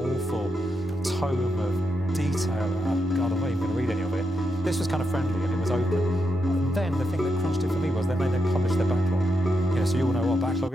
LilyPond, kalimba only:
\new Staff \with { instrumentName = "Kalimba" } { \time 7/4 \key e \lydian \tempo 4 = 118 fis'8 dis'8 e'4 fis'8 fis'8 e'4 e'8 fis'8 e'8 cis'8 cis'8 e'8 | dis'8 e'8 e'8 dis'8 e'8 e'8 dis'8 e'8 fis'8 gis'4 cis'4 dis'8 | fis'8 dis'8 e'4 fis'8 fis'8 e'4 e'8 fis'8 e'8 cis'8 cis'8 e'8 | }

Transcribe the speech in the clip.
awful tome of detail. Oh, God, I'm not even going to read any of it. This was kind of friendly and it was open. Then the thing that crunched it for me was then they, they published their backlog. You know, so you all know what a backlog